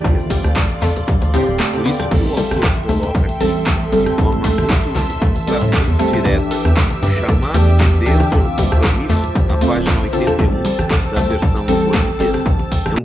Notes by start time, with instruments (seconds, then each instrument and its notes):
Already playing: analog synth pad D5, string machine D5
0.04 analog synth bass D2, synth stab D3 C4 F4, synth arpeggio sound A3, analog synth pad A4 F5 C6, kick, closed hi-hat, cabasa
0.19 cabasa
0.30 synth arpeggio sound G3, kick, open hi-hat, muted conga, cabasa
0.44 analog synth bass D2, cross-stick, closed hi-hat, high conga, cabasa
0.56 synth arpeggio sound A3, kick, clap, closed hi-hat, muted conga, cabasa
0.71 cabasa
0.82 analog synth bass F2, synth arpeggio sound A3, clap, open hi-hat, high conga, cabasa
0.96 closed hi-hat, muted conga, low conga, cabasa
1.08 synth arpeggio sound G3, kick, closed hi-hat, cabasa
1.22 analog synth bass D2, closed hi-hat, muted conga, cabasa
1.34 synth arpeggio sound A2, synth stab D3 C4 G4, open hi-hat, cabasa
1.48 analog synth bass D1, cabasa
1.60 synth arpeggio sound A3, cross-stick, clap, closed hi-hat, muted conga, cabasa
1.74 synth stab D3 C4 G4, high conga, cabasa
1.85 synth arpeggio sound B3, open hi-hat, muted conga, cabasa
2.00 cross-stick, closed hi-hat, high conga, low conga, cabasa
2.11 analog synth bass A1, synth stab G3 C4 A4, synth arpeggio sound A3, string machine E5, analog synth pad E5 G5 C6, kick, closed hi-hat, crash, muted conga, cabasa
2.37 synth arpeggio sound G3, open hi-hat, muted conga, cabasa
2.51 analog synth bass A1, cross-stick, closed hi-hat, high conga, cabasa
2.63 synth arpeggio sound A4, kick, clap, closed hi-hat, cabasa
2.77 muted conga
2.89 analog synth bass C2, synth arpeggio sound A3, open hi-hat, high conga, cabasa
3.03 closed hi-hat, muted conga, low conga, cabasa
3.15 synth arpeggio sound G3, kick, closed hi-hat, cabasa
3.29 closed hi-hat, cabasa
3.40 analog synth bass A1, synth stab G3 C4 A4, synth arpeggio sound A4, open hi-hat, muted conga, low conga, cabasa
3.55 cabasa
3.66 synth arpeggio sound A3, kick, cross-stick, clap, closed hi-hat, muted conga, cabasa
3.92 analog synth bass G1, synth stab G3 C4 A4, synth arpeggio sound G3, open hi-hat, cabasa
4.06 cross-stick, closed hi-hat, muted conga, high conga, cabasa
4.18 analog synth bass A1, synth stab G3 C4 A4, synth arpeggio sound A4, analog synth pad A5, kick, closed hi-hat, cabasa
4.32 muted conga
4.44 synth arpeggio sound A3, kick, open hi-hat, cabasa
4.58 analog synth bass A1, cross-stick, closed hi-hat, high conga, cabasa
4.70 synth arpeggio sound G3, kick, clap, closed hi-hat, muted conga, cabasa
4.95 analog synth bass C2, synth arpeggio sound A4, clap, open hi-hat, muted conga, high conga, cabasa
5.10 closed hi-hat, low conga, cabasa
5.22 synth arpeggio sound A3, kick, closed hi-hat, cabasa
5.35 analog synth bass A1, closed hi-hat, muted conga, cabasa
5.47 synth stab G3 C4 A4, synth arpeggio sound G3, open hi-hat, cabasa
5.61 analog synth bass A2, muted conga, cabasa
5.73 synth arpeggio sound A4, kick, cross-stick, clap, closed hi-hat, cabasa
5.87 analog synth bass E2, high conga
5.99 synth stab G3 C4 A4, synth arpeggio sound A3, open hi-hat, muted conga, cabasa
6.13 cross-stick, closed hi-hat, high conga, low conga, cabasa
6.25 analog synth bass E2, synth stab E3 D4 G4, synth arpeggio sound G3, analog synth pad B4 G5 D6, kick, closed hi-hat, muted conga, cabasa
6.51 synth arpeggio sound A4, open hi-hat, cabasa
6.65 analog synth bass E2, cross-stick, closed hi-hat, muted conga, high conga, cabasa
6.77 synth arpeggio sound A3, kick, clap, closed hi-hat, cabasa
6.90 muted conga
7.03 analog synth bass G2, synth arpeggio sound G3, open hi-hat, high conga, cabasa
7.17 closed hi-hat, low conga, cabasa
7.28 synth arpeggio sound A4, kick, closed hi-hat, muted conga, cabasa
7.43 closed hi-hat, cabasa
7.54 analog synth bass E2, synth stab E3 D4 G4, synth arpeggio sound A3, open hi-hat, muted conga, low conga, cabasa
7.69 cabasa
7.80 synth arpeggio sound G3, kick, cross-stick, clap, closed hi-hat, cabasa
7.94 muted conga
8.06 analog synth bass D2, synth stab E3 D4 G4, synth arpeggio sound A4, open hi-hat, cabasa
8.20 cross-stick, closed hi-hat, muted conga, high conga, cabasa
8.32 analog synth bass D2, synth stab D3 C4 F4, synth arpeggio sound A3, analog synth pad F4 C5 A5, kick, closed hi-hat, cabasa
8.47 cabasa
8.58 synth arpeggio sound G3, kick, open hi-hat, muted conga, cabasa
8.72 analog synth bass D2, cross-stick, closed hi-hat, high conga, cabasa
8.83 synth arpeggio sound A4, kick, clap, closed hi-hat, muted conga, cabasa
8.98 cabasa
9.09 analog synth bass F2, synth arpeggio sound A3, clap, open hi-hat, high conga, cabasa
9.23 closed hi-hat, muted conga, low conga, cabasa
9.35 synth arpeggio sound G3, kick, closed hi-hat, cabasa
9.49 analog synth bass D2, closed hi-hat, muted conga, cabasa
9.61 synth stab D3 C4 F4, synth arpeggio sound A3, open hi-hat, cabasa
9.75 analog synth bass D1, cabasa
9.87 synth arpeggio sound D4, kick, cross-stick, clap, closed hi-hat, muted conga, cabasa
10.01 analog synth bass A1, high conga
10.13 synth stab D3 C4 F4, synth arpeggio sound A4, open hi-hat, muted conga, cabasa
10.27 synth arpeggio sound A4, cross-stick, closed hi-hat, high conga, low conga, cabasa
10.39 analog synth bass A1, synth stab G3 C4 A4, synth arpeggio sound A3, analog synth pad G5 A5 E6, string machine A5, kick, closed hi-hat, muted conga, cabasa
10.65 synth arpeggio sound G3, open hi-hat, muted conga, cabasa
10.79 analog synth bass A1, cross-stick, closed hi-hat, high conga, cabasa
10.91 synth arpeggio sound A4, kick, clap, closed hi-hat, cabasa
11.05 muted conga
11.16 analog synth bass C2, synth arpeggio sound A3, open hi-hat, high conga, cabasa
11.30 closed hi-hat, muted conga, low conga, cabasa
11.42 synth arpeggio sound G3, kick, closed hi-hat, cabasa
11.56 closed hi-hat, cabasa
11.68 analog synth bass A1, synth stab G3 C4 A4, synth arpeggio sound A4, open hi-hat, muted conga, low conga, cabasa
11.83 cabasa
11.94 synth arpeggio sound A3, kick, cross-stick, clap, closed hi-hat, muted conga, cabasa
12.20 analog synth bass G1, synth stab G3 C4 A4, synth arpeggio sound G3, open hi-hat, cabasa
12.33 cross-stick, closed hi-hat, muted conga, high conga, cabasa
12.46 analog synth bass A1, kick, closed hi-hat, cabasa
12.59 muted conga
12.72 kick, open hi-hat, cabasa
12.86 analog synth bass A1, cross-stick, closed hi-hat, high conga, cabasa